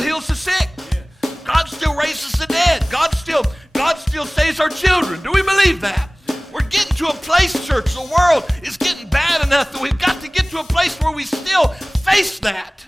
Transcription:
0.29 kick medium
0.29 open hi-hat medium
0.60 kick loud
0.60 closed hi-hat loud
0.78 snare soft
0.92 kick medium
0.92 closed hi-hat medium
1.23 snare loud
1.23 closed hi-hat medium
1.23 tambourine medium
1.55 kick medium
1.55 closed hi-hat medium
1.72 snare soft
1.72 closed hi-hat medium
1.86 kick medium
1.86 closed hi-hat medium
2.03 snare soft
2.18 closed hi-hat medium
2.34 kick medium
2.50 snare loud
2.50 closed hi-hat medium
2.50 tambourine loud
2.66 kick loud
2.66 snare soft
2.81 kick medium
2.81 snare soft
2.81 open hi-hat medium
3.12 kick loud
3.12 closed hi-hat loud
3.30 snare soft
3.44 kick medium
3.44 closed hi-hat medium
3.75 snare loud
3.75 closed hi-hat medium
3.75 tambourine loud
4.07 kick medium
4.07 closed hi-hat medium
4.24 snare soft
4.24 closed hi-hat medium
4.38 kick medium
4.38 closed hi-hat medium
4.70 snare soft
4.70 closed hi-hat medium
4.86 kick medium
5.02 snare medium
5.02 closed hi-hat medium
5.02 tambourine loud
5.34 kick medium
5.34 open hi-hat medium
5.65 kick loud
5.65 closed hi-hat loud
5.83 snare soft
5.97 kick medium
5.97 closed hi-hat medium
6.28 snare loud
6.28 closed hi-hat loud
6.28 tambourine loud
6.60 kick medium
6.60 closed hi-hat medium
6.77 snare soft
6.91 kick medium
6.91 closed hi-hat medium
7.09 snare soft
7.23 closed hi-hat medium
7.39 kick medium
7.54 snare loud
7.54 closed hi-hat medium
7.54 tambourine loud
7.71 kick medium
7.71 snare soft
7.86 kick medium
7.86 snare soft
7.86 open hi-hat medium
8.18 kick loud
8.18 closed hi-hat loud
8.35 snare soft
8.49 kick medium
8.49 closed hi-hat medium
8.80 snare loud
8.80 closed hi-hat medium
8.80 tambourine loud
9.12 kick medium
9.12 closed hi-hat medium
9.29 snare soft
9.29 closed hi-hat medium
9.43 kick medium
9.43 closed hi-hat medium
9.61 closed hi-hat soft
9.75 snare soft
9.75 closed hi-hat medium
9.91 kick loud
10.07 snare medium
10.07 closed hi-hat medium
10.07 tambourine loud
10.39 kick medium
10.39 open hi-hat medium
10.70 kick loud
10.70 closed hi-hat loud
10.87 snare soft
11.01 kick medium
11.01 closed hi-hat medium
11.32 snare loud
11.32 closed hi-hat medium
11.32 tambourine loud
11.64 kick medium
11.64 closed hi-hat medium
11.81 snare soft
11.81 closed hi-hat medium
11.95 kick medium
11.95 closed hi-hat medium
12.12 snare soft
12.12 closed hi-hat soft
12.27 closed hi-hat medium

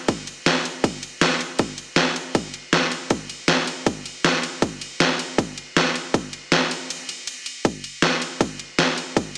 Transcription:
0.08 kick loud
0.08 ride medium
0.27 ride medium
0.46 snare loud
0.46 ride medium
0.65 ride medium
0.84 kick loud
0.84 ride medium
1.03 ride medium
1.21 snare loud
1.21 ride loud
1.41 ride medium
1.59 kick loud
1.59 ride medium
1.78 ride medium
1.96 snare loud
1.96 ride medium
2.16 ride medium
2.35 kick loud
2.35 ride medium
2.54 ride medium
2.73 snare loud
2.73 ride medium
2.92 ride medium
3.10 kick loud
3.10 ride medium
3.30 ride medium
3.48 snare loud
3.48 ride medium
3.67 ride medium
3.86 kick loud
3.86 ride medium
4.06 ride medium
4.25 snare loud
4.25 ride loud
4.43 ride medium
4.62 kick loud
4.62 ride medium
4.81 ride medium
5.00 snare loud
5.00 ride medium
5.19 ride medium
5.38 kick loud
5.38 ride medium
5.58 ride medium
5.77 snare loud
5.77 ride medium
5.95 ride medium
6.14 kick loud
6.14 ride medium
6.33 ride medium
6.52 snare loud
6.52 ride medium
6.71 ride medium
6.90 ride loud
7.09 ride medium
7.27 ride medium
7.46 ride medium
7.65 kick loud
7.65 ride medium
7.84 ride medium
8.02 snare loud
8.02 ride medium
8.22 ride medium
8.41 kick loud
8.41 ride medium
8.59 ride medium
8.79 snare loud
8.79 ride medium
8.98 ride medium
9.17 kick loud
9.17 ride medium

